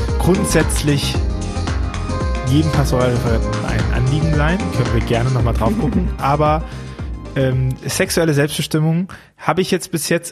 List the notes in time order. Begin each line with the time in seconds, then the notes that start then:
Already playing: D#3 A#3 C4 G#5 C6
0.08 G#3 A#4, kick, closed hi-hat, tambourine, cabasa
0.23 G#4, closed hi-hat, tambourine, high conga, cabasa
0.34 D#2 G#3 A#3 C4 D#4 G4 C5, finger snap, open hi-hat, ride, cabasa
0.49 G#1 A#3 C4 D#4 G#5, closed hi-hat, tambourine, cabasa
0.61 G3, kick, clap, closed hi-hat, tambourine, cabasa
0.76 finger snap, closed hi-hat, tambourine
0.88 G#2 D4, open hi-hat, ride, cabasa
1.02 C2 G3, closed hi-hat, tambourine, cabasa
1.14 F1 F3 G#3 C4 D#4 G4 F5 D#6, kick, closed hi-hat, tambourine, cabasa
1.30 closed hi-hat, tambourine
1.41 open hi-hat, ride, cabasa
1.56 F1 C4, closed hi-hat, tambourine, cabasa
1.67 F1 F3, kick, clap, closed hi-hat, tambourine, cabasa
1.82 C3, closed hi-hat, tambourine
1.94 F1, finger snap, open hi-hat, ride, cabasa
2.08 F1 D#3 C5, closed hi-hat, tambourine, high conga, cabasa
2.20 F3, kick, closed hi-hat, tambourine, cabasa
2.35 F4, finger snap, closed hi-hat, tambourine, high conga, cabasa
2.47 F1, open hi-hat, ride, cabasa
2.62 C5, closed hi-hat, tambourine, cabasa
2.73 D#2 D#3 F3 G#3 C4 D#4 F4, kick, clap, closed hi-hat, tambourine, cabasa
2.89 D5, closed hi-hat, tambourine
3.00 F3 G#3 A#3 C4 D#4 G4, open hi-hat, ride, cabasa
3.15 C2 D#3, closed hi-hat, tambourine, cabasa
3.26 F3 G#3 A#3 C4 D4 G#4 G5 C6 D6, kick, closed hi-hat, tambourine, cabasa
3.42 C5, closed hi-hat, tambourine, cabasa
3.53 clap, open hi-hat, ride, cabasa
3.68 A#1 F4, closed hi-hat, tambourine, low conga, cabasa
3.80 A#1 A#3, kick, clap, closed hi-hat, tambourine, cabasa
3.94 F3, closed hi-hat, tambourine, cabasa
4.07 A#1, open hi-hat, ride, cabasa
4.21 A#1 G#3 D5, kick, closed hi-hat, tambourine, high conga, cabasa
4.33 A#3, kick, closed hi-hat, tambourine, cabasa
4.48 A#4, open hi-hat, tambourine, high conga, cabasa
4.59 F2 F3 G#3 C4 D4 G4, finger snap, open hi-hat, ride, cabasa
4.74 A#1 F3 G#3 C4 D4 G#4 C5, closed hi-hat, tambourine, cabasa
4.86 G#3 C5, kick, clap, closed hi-hat, tambourine, cabasa
5.01 A#2, finger snap, closed hi-hat, tambourine, cabasa
5.13 A#1 D4, open hi-hat, ride, cabasa
5.27 G#3, closed hi-hat, tambourine, cabasa
5.39 C2 D#3 A#3 C4 D4 G4 A#4 C6 D#6, kick, closed hi-hat, impact
5.55 closed hi-hat
5.66 open hi-hat
5.80 C2 G4, closed hi-hat
5.92 C2 C4, kick, closed hi-hat
6.07 G3, closed hi-hat
6.19 C2, open hi-hat
6.33 C2 A#3, closed hi-hat
6.45 C4, kick, closed hi-hat
6.60 C5, closed hi-hat, high conga
6.72 C2, open hi-hat
6.87 closed hi-hat
6.98 G#1 D#3 A#3 C4 D4 F4, kick, closed hi-hat
7.13 closed hi-hat
7.25 G#3 A#3 C4 D4 D#4 G4 G#5, open hi-hat
7.40 D#2 G3, closed hi-hat
7.52 D#3 G#3 A#3 C4 G#5, kick, closed hi-hat
7.67 closed hi-hat
7.78 open hi-hat
7.93 G#1 D#4, closed hi-hat
8.05 G#1 G#3, kick, closed hi-hat
8.19 D#3, closed hi-hat
8.32 G#1, open hi-hat
8.46 G#1 G3, kick
8.58 G#3, kick, closed hi-hat
8.73 G#4, open hi-hat, high conga
8.84 D#2 G#3 A#3 C4 D#4 G4, open hi-hat
8.99 G#1 A#3 C4 D#4 G#5, closed hi-hat
9.11 G3, kick, closed hi-hat
9.26 closed hi-hat
9.38 G#2 D4, open hi-hat
9.53 C2 G3, closed hi-hat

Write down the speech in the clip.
grundsätzlich jedem Pastoralreferenten ein Anliegen sein. Können wir gerne nochmal drauf gucken. Aber ähm, sexuelle Selbstbestimmung habe ich jetzt bis jetzt